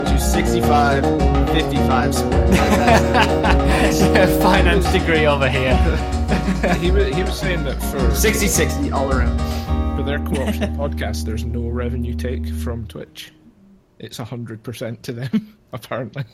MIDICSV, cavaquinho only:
0, 0, Header, 1, 3, 480
1, 0, Start_track
1, 0, Key_signature, -6, "minor"
1, 0, Tempo, 566572
1, 535, Time_signature, 4, 2, 24, 8
1, 12198, End_track
2, 0, Start_track
2, 0, Title_t, "Cavaquinho"
2, 0, Program_c, 0, 24
2, 0, Note_on_c, 0, 70, 55
2, 0, Note_on_c, 0, 77, 59
2, 0, Note_on_c, 0, 80, 66
2, 148, Note_off_c, 0, 80, 0
2, 152, Note_off_c, 0, 77, 0
2, 156, Note_off_c, 0, 70, 0
2, 174, Note_on_c, 0, 80, 48
2, 179, Note_on_c, 0, 77, 51
2, 185, Note_on_c, 0, 70, 45
2, 264, Note_off_c, 0, 70, 0
2, 273, Note_on_c, 0, 62, 59
2, 274, Note_off_c, 0, 77, 0
2, 275, Note_on_c, 0, 70, 72
2, 277, Note_off_c, 0, 80, 0
2, 285, Note_on_c, 0, 77, 78
2, 287, Note_on_c, 0, 80, 67
2, 375, Note_off_c, 0, 80, 0
2, 379, Note_off_c, 0, 77, 0
2, 386, Note_off_c, 0, 70, 0
2, 386, Note_on_c, 0, 80, 47
2, 390, Note_on_c, 0, 77, 44
2, 395, Note_off_c, 0, 62, 0
2, 396, Note_on_c, 0, 70, 40
2, 511, Note_off_c, 0, 80, 0
2, 513, Note_off_c, 0, 77, 0
2, 516, Note_off_c, 0, 70, 0
2, 524, Note_on_c, 0, 66, 62
2, 525, Note_on_c, 0, 70, 65
2, 531, Note_on_c, 0, 73, 67
2, 533, Note_on_c, 0, 75, 82
2, 640, Note_off_c, 0, 66, 0
2, 640, Note_off_c, 0, 70, 0
2, 641, Note_off_c, 0, 75, 0
2, 643, Note_off_c, 0, 73, 0
2, 651, Note_on_c, 0, 75, 51
2, 654, Note_on_c, 0, 73, 42
2, 660, Note_on_c, 0, 70, 38
2, 742, Note_off_c, 0, 70, 0
2, 744, Note_off_c, 0, 73, 0
2, 744, Note_off_c, 0, 75, 0
2, 865, Note_on_c, 0, 75, 67
2, 874, Note_on_c, 0, 73, 55
2, 879, Note_on_c, 0, 70, 51
2, 990, Note_off_c, 0, 75, 0
2, 994, Note_off_c, 0, 73, 0
2, 997, Note_off_c, 0, 70, 0
2, 1006, Note_on_c, 0, 66, 71
2, 1013, Note_on_c, 0, 70, 65
2, 1016, Note_on_c, 0, 73, 73
2, 1018, Note_on_c, 0, 75, 76
2, 1115, Note_off_c, 0, 75, 0
2, 1120, Note_off_c, 0, 66, 0
2, 1122, Note_off_c, 0, 73, 0
2, 1124, Note_off_c, 0, 70, 0
2, 1125, Note_on_c, 0, 75, 51
2, 1133, Note_on_c, 0, 73, 42
2, 1142, Note_on_c, 0, 70, 37
2, 1232, Note_off_c, 0, 70, 0
2, 1232, Note_off_c, 0, 73, 0
2, 1234, Note_on_c, 0, 66, 52
2, 1235, Note_off_c, 0, 75, 0
2, 1242, Note_on_c, 0, 70, 53
2, 1242, Note_on_c, 0, 73, 57
2, 1245, Note_on_c, 0, 75, 54
2, 1468, Note_off_c, 0, 66, 0
2, 1473, Note_off_c, 0, 70, 0
2, 1478, Note_off_c, 0, 73, 0
2, 1478, Note_on_c, 0, 66, 71
2, 1479, Note_off_c, 0, 75, 0
2, 1483, Note_on_c, 0, 70, 77
2, 1487, Note_on_c, 0, 73, 67
2, 1491, Note_on_c, 0, 75, 83
2, 1593, Note_off_c, 0, 75, 0
2, 1595, Note_off_c, 0, 66, 0
2, 1598, Note_off_c, 0, 70, 0
2, 1600, Note_off_c, 0, 73, 0
2, 1603, Note_on_c, 0, 75, 53
2, 1613, Note_on_c, 0, 73, 43
2, 1615, Note_on_c, 0, 70, 37
2, 1695, Note_off_c, 0, 73, 0
2, 1696, Note_off_c, 0, 70, 0
2, 1696, Note_off_c, 0, 75, 0
2, 1807, Note_on_c, 0, 75, 66
2, 1815, Note_on_c, 0, 73, 63
2, 1825, Note_on_c, 0, 70, 58
2, 2059, Note_off_c, 0, 75, 0
2, 2063, Note_off_c, 0, 73, 0
2, 2068, Note_off_c, 0, 70, 0
2, 2081, Note_on_c, 0, 75, 44
2, 2085, Note_on_c, 0, 73, 41
2, 2092, Note_on_c, 0, 70, 42
2, 2186, Note_off_c, 0, 70, 0
2, 2188, Note_off_c, 0, 73, 0
2, 2188, Note_on_c, 0, 66, 60
2, 2190, Note_off_c, 0, 75, 0
2, 2196, Note_on_c, 0, 70, 75
2, 2198, Note_on_c, 0, 73, 68
2, 2200, Note_on_c, 0, 75, 68
2, 2286, Note_off_c, 0, 75, 0
2, 2292, Note_off_c, 0, 73, 0
2, 2296, Note_off_c, 0, 70, 0
2, 2296, Note_on_c, 0, 75, 48
2, 2303, Note_on_c, 0, 73, 43
2, 2306, Note_on_c, 0, 70, 38
2, 2310, Note_off_c, 0, 66, 0
2, 2423, Note_off_c, 0, 75, 0
2, 2427, Note_off_c, 0, 73, 0
2, 2428, Note_off_c, 0, 70, 0
2, 2431, Note_on_c, 0, 66, 60
2, 2438, Note_on_c, 0, 70, 73
2, 2444, Note_on_c, 0, 73, 71
2, 2445, Note_on_c, 0, 75, 69
2, 2550, Note_off_c, 0, 75, 0
2, 2551, Note_off_c, 0, 66, 0
2, 2554, Note_off_c, 0, 70, 0
2, 2557, Note_off_c, 0, 73, 0
2, 2560, Note_on_c, 0, 75, 50
2, 2569, Note_on_c, 0, 70, 37
2, 2570, Note_on_c, 0, 73, 42
2, 2655, Note_off_c, 0, 73, 0
2, 2657, Note_off_c, 0, 70, 0
2, 2661, Note_off_c, 0, 75, 0
2, 2776, Note_on_c, 0, 75, 77
2, 2786, Note_on_c, 0, 73, 54
2, 2787, Note_on_c, 0, 70, 56
2, 2899, Note_off_c, 0, 70, 0
2, 2903, Note_off_c, 0, 75, 0
2, 2908, Note_off_c, 0, 73, 0
2, 2908, Note_on_c, 0, 66, 65
2, 2909, Note_on_c, 0, 70, 68
2, 2916, Note_on_c, 0, 73, 77
2, 2921, Note_on_c, 0, 75, 77
2, 3029, Note_off_c, 0, 66, 0
2, 3029, Note_off_c, 0, 70, 0
2, 3031, Note_off_c, 0, 75, 0
2, 3033, Note_off_c, 0, 73, 0
2, 3041, Note_on_c, 0, 75, 47
2, 3048, Note_on_c, 0, 73, 47
2, 3056, Note_on_c, 0, 70, 36
2, 3140, Note_off_c, 0, 70, 0
2, 3144, Note_off_c, 0, 73, 0
2, 3147, Note_off_c, 0, 75, 0
2, 3149, Note_on_c, 0, 66, 47
2, 3150, Note_on_c, 0, 70, 49
2, 3154, Note_on_c, 0, 73, 54
2, 3157, Note_on_c, 0, 75, 57
2, 3381, Note_off_c, 0, 66, 0
2, 3387, Note_off_c, 0, 70, 0
2, 3390, Note_off_c, 0, 75, 0
2, 3391, Note_off_c, 0, 73, 0
2, 3391, Note_on_c, 0, 66, 70
2, 3397, Note_on_c, 0, 70, 79
2, 3400, Note_on_c, 0, 73, 78
2, 3401, Note_on_c, 0, 75, 79
2, 3504, Note_off_c, 0, 75, 0
2, 3509, Note_off_c, 0, 66, 0
2, 3511, Note_off_c, 0, 73, 0
2, 3513, Note_off_c, 0, 70, 0
2, 3514, Note_on_c, 0, 75, 47
2, 3522, Note_on_c, 0, 73, 44
2, 3526, Note_on_c, 0, 70, 36
2, 3623, Note_off_c, 0, 70, 0
2, 3627, Note_off_c, 0, 73, 0
2, 3628, Note_off_c, 0, 75, 0
2, 3734, Note_on_c, 0, 75, 69
2, 3739, Note_on_c, 0, 73, 57
2, 3748, Note_on_c, 0, 70, 52
2, 3981, Note_off_c, 0, 75, 0
2, 3983, Note_off_c, 0, 73, 0
2, 3987, Note_off_c, 0, 70, 0
2, 3995, Note_on_c, 0, 75, 51
2, 4002, Note_on_c, 0, 73, 42
2, 4004, Note_on_c, 0, 70, 37
2, 4098, Note_off_c, 0, 70, 0
2, 4100, Note_off_c, 0, 73, 0
2, 4101, Note_on_c, 0, 66, 63
2, 4103, Note_off_c, 0, 75, 0
2, 4108, Note_on_c, 0, 70, 72
2, 4110, Note_on_c, 0, 73, 67
2, 4113, Note_on_c, 0, 75, 68
2, 4208, Note_off_c, 0, 75, 0
2, 4216, Note_off_c, 0, 73, 0
2, 4218, Note_on_c, 0, 75, 49
2, 4220, Note_off_c, 0, 70, 0
2, 4224, Note_off_c, 0, 66, 0
2, 4226, Note_on_c, 0, 73, 42
2, 4230, Note_on_c, 0, 70, 42
2, 4342, Note_off_c, 0, 75, 0
2, 4345, Note_on_c, 0, 66, 61
2, 4346, Note_off_c, 0, 73, 0
2, 4349, Note_off_c, 0, 70, 0
2, 4357, Note_on_c, 0, 70, 59
2, 4357, Note_on_c, 0, 73, 68
2, 4362, Note_on_c, 0, 75, 67
2, 4465, Note_off_c, 0, 75, 0
2, 4466, Note_off_c, 0, 66, 0
2, 4472, Note_off_c, 0, 70, 0
2, 4472, Note_off_c, 0, 73, 0
2, 4475, Note_on_c, 0, 75, 43
2, 4481, Note_on_c, 0, 73, 39
2, 4488, Note_on_c, 0, 70, 37
2, 4577, Note_off_c, 0, 70, 0
2, 4577, Note_off_c, 0, 73, 0
2, 4583, Note_off_c, 0, 75, 0
2, 4698, Note_on_c, 0, 75, 68
2, 4703, Note_on_c, 0, 73, 55
2, 4709, Note_on_c, 0, 70, 48
2, 4822, Note_off_c, 0, 75, 0
2, 4825, Note_off_c, 0, 73, 0
2, 4828, Note_off_c, 0, 70, 0
2, 4840, Note_on_c, 0, 66, 67
2, 4843, Note_on_c, 0, 70, 70
2, 4845, Note_on_c, 0, 73, 72
2, 4852, Note_on_c, 0, 75, 69
2, 4953, Note_off_c, 0, 66, 0
2, 4955, Note_off_c, 0, 70, 0
2, 4956, Note_off_c, 0, 73, 0
2, 4957, Note_off_c, 0, 75, 0
2, 4967, Note_on_c, 0, 75, 43
2, 4971, Note_on_c, 0, 73, 43
2, 4978, Note_on_c, 0, 70, 35
2, 5069, Note_off_c, 0, 70, 0
2, 5070, Note_off_c, 0, 73, 0
2, 5072, Note_on_c, 0, 66, 45
2, 5074, Note_off_c, 0, 75, 0
2, 5079, Note_on_c, 0, 70, 48
2, 5080, Note_on_c, 0, 73, 50
2, 5084, Note_on_c, 0, 75, 56
2, 5309, Note_off_c, 0, 66, 0
2, 5313, Note_off_c, 0, 70, 0
2, 5313, Note_off_c, 0, 73, 0
2, 5315, Note_off_c, 0, 75, 0
2, 5322, Note_on_c, 0, 66, 58
2, 5329, Note_on_c, 0, 70, 68
2, 5335, Note_on_c, 0, 73, 64
2, 5335, Note_on_c, 0, 75, 70
2, 5434, Note_off_c, 0, 66, 0
2, 5438, Note_off_c, 0, 70, 0
2, 5440, Note_off_c, 0, 75, 0
2, 5441, Note_off_c, 0, 73, 0
2, 5458, Note_on_c, 0, 75, 44
2, 5465, Note_on_c, 0, 73, 41
2, 5470, Note_on_c, 0, 70, 40
2, 5553, Note_off_c, 0, 70, 0
2, 5557, Note_off_c, 0, 73, 0
2, 5560, Note_off_c, 0, 75, 0
2, 5657, Note_on_c, 0, 75, 62
2, 5664, Note_on_c, 0, 73, 50
2, 5673, Note_on_c, 0, 70, 54
2, 5901, Note_off_c, 0, 75, 0
2, 5905, Note_off_c, 0, 73, 0
2, 5910, Note_off_c, 0, 70, 0
2, 5923, Note_on_c, 0, 75, 48
2, 5928, Note_on_c, 0, 73, 44
2, 5935, Note_on_c, 0, 70, 38
2, 6027, Note_off_c, 0, 70, 0
2, 6030, Note_on_c, 0, 66, 60
2, 6035, Note_off_c, 0, 75, 0
2, 6037, Note_off_c, 0, 73, 0
2, 6037, Note_on_c, 0, 70, 74
2, 6046, Note_on_c, 0, 73, 66
2, 6049, Note_on_c, 0, 75, 61
2, 6132, Note_off_c, 0, 75, 0
2, 6141, Note_off_c, 0, 73, 0
2, 6142, Note_on_c, 0, 75, 43
2, 6145, Note_off_c, 0, 70, 0
2, 6148, Note_off_c, 0, 66, 0
2, 6151, Note_on_c, 0, 73, 39
2, 6155, Note_on_c, 0, 70, 35
2, 6264, Note_off_c, 0, 75, 0
2, 6269, Note_off_c, 0, 73, 0
2, 6271, Note_off_c, 0, 70, 0
2, 6276, Note_on_c, 0, 68, 69
2, 6282, Note_on_c, 0, 73, 60
2, 6285, Note_on_c, 0, 77, 67
2, 6290, Note_on_c, 0, 82, 67
2, 6390, Note_off_c, 0, 82, 0
2, 6391, Note_off_c, 0, 68, 0
2, 6394, Note_off_c, 0, 73, 0
2, 6396, Note_off_c, 0, 77, 0
2, 6401, Note_on_c, 0, 82, 45
2, 6410, Note_on_c, 0, 77, 39
2, 6417, Note_on_c, 0, 73, 37
2, 6494, Note_off_c, 0, 73, 0
2, 6497, Note_off_c, 0, 77, 0
2, 6497, Note_off_c, 0, 82, 0
2, 6611, Note_on_c, 0, 82, 57
2, 6625, Note_on_c, 0, 77, 53
2, 6627, Note_on_c, 0, 73, 43
2, 6739, Note_off_c, 0, 82, 0
2, 6746, Note_off_c, 0, 77, 0
2, 6747, Note_off_c, 0, 73, 0
2, 6750, Note_on_c, 0, 68, 66
2, 6757, Note_on_c, 0, 73, 70
2, 6758, Note_on_c, 0, 77, 73
2, 6760, Note_on_c, 0, 82, 68
2, 6863, Note_off_c, 0, 82, 0
2, 6869, Note_off_c, 0, 68, 0
2, 6870, Note_off_c, 0, 77, 0
2, 6872, Note_off_c, 0, 73, 0
2, 6873, Note_on_c, 0, 82, 46
2, 6880, Note_on_c, 0, 77, 37
2, 6889, Note_on_c, 0, 73, 35
2, 6975, Note_off_c, 0, 73, 0
2, 6978, Note_on_c, 0, 68, 43
2, 6981, Note_off_c, 0, 77, 0
2, 6981, Note_off_c, 0, 82, 0
2, 6985, Note_on_c, 0, 73, 51
2, 6991, Note_on_c, 0, 77, 55
2, 6991, Note_on_c, 0, 82, 48
2, 7222, Note_off_c, 0, 68, 0
2, 7225, Note_on_c, 0, 63, 62
2, 7227, Note_off_c, 0, 73, 0
2, 7230, Note_off_c, 0, 77, 0
2, 7230, Note_off_c, 0, 82, 0
2, 7233, Note_on_c, 0, 67, 69
2, 7238, Note_on_c, 0, 75, 62
2, 7240, Note_on_c, 0, 73, 64
2, 7345, Note_off_c, 0, 75, 0
2, 7347, Note_off_c, 0, 63, 0
2, 7351, Note_off_c, 0, 67, 0
2, 7354, Note_off_c, 0, 73, 0
2, 7355, Note_on_c, 0, 75, 46
2, 7365, Note_on_c, 0, 73, 39
2, 7367, Note_on_c, 0, 67, 39
2, 7449, Note_off_c, 0, 67, 0
2, 7453, Note_off_c, 0, 73, 0
2, 7453, Note_off_c, 0, 75, 0
2, 7570, Note_on_c, 0, 75, 56
2, 7576, Note_on_c, 0, 73, 46
2, 7586, Note_on_c, 0, 67, 42
2, 7820, Note_off_c, 0, 75, 0
2, 7823, Note_off_c, 0, 73, 0
2, 7828, Note_off_c, 0, 67, 0
2, 7845, Note_on_c, 0, 75, 41
2, 7849, Note_on_c, 0, 73, 44
2, 7856, Note_on_c, 0, 67, 34
2, 7935, Note_off_c, 0, 67, 0
2, 7939, Note_off_c, 0, 73, 0
2, 7942, Note_on_c, 0, 63, 55
2, 7943, Note_off_c, 0, 75, 0
2, 7946, Note_on_c, 0, 67, 60
2, 7950, Note_on_c, 0, 73, 54
2, 7953, Note_on_c, 0, 75, 70
2, 8036, Note_off_c, 0, 75, 0
2, 8044, Note_off_c, 0, 73, 0
2, 8046, Note_on_c, 0, 75, 41
2, 8051, Note_off_c, 0, 67, 0
2, 8054, Note_on_c, 0, 73, 35
2, 8062, Note_on_c, 0, 67, 34
2, 8066, Note_off_c, 0, 63, 0
2, 8178, Note_off_c, 0, 75, 0
2, 8182, Note_off_c, 0, 73, 0
2, 8186, Note_off_c, 0, 67, 0
2, 8187, Note_on_c, 0, 63, 55
2, 8195, Note_on_c, 0, 67, 54
2, 8196, Note_on_c, 0, 73, 64
2, 8203, Note_on_c, 0, 75, 64
2, 11395, Note_off_c, 0, 63, 0
2, 11399, Note_off_c, 0, 67, 0
2, 11399, Note_off_c, 0, 73, 0
2, 11403, Note_off_c, 0, 75, 0
2, 12198, End_track
3, 0, Start_track
3, 0, Title_t, "Muted cavaquinho strokes"
3, 749, Note_on_c, 9, 29, 41
3, 834, Note_off_c, 9, 29, 0
3, 1703, Note_on_c, 9, 29, 37
3, 1788, Note_off_c, 9, 29, 0
3, 2664, Note_on_c, 9, 29, 36
3, 2749, Note_off_c, 9, 29, 0
3, 3633, Note_on_c, 9, 29, 43
3, 3717, Note_off_c, 9, 29, 0
3, 4586, Note_on_c, 9, 29, 34
3, 4671, Note_off_c, 9, 29, 0
3, 5560, Note_on_c, 9, 29, 36
3, 5645, Note_off_c, 9, 29, 0
3, 6502, Note_on_c, 9, 29, 33
3, 6587, Note_off_c, 9, 29, 0
3, 7457, Note_on_c, 9, 29, 37
3, 7541, Note_off_c, 9, 29, 0
3, 12198, End_track
0, 0, End_of_file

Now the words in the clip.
get you 65 55 split. How does that? Finance degree over here. he was he was saying that for 60 for, 60 all around. for their Co-Optional podcast, there's no revenue take from Twitch. It's hundred percent to them, apparently.